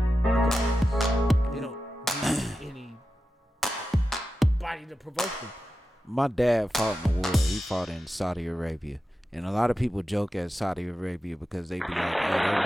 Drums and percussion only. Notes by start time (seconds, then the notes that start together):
0.52 clap
0.82 kick
1.02 clap
1.30 kick
2.08 clap
3.64 clap
3.94 kick
4.13 clap
4.42 kick
5.20 clap
6.76 clap
7.05 kick
7.25 clap
7.34 kick, crash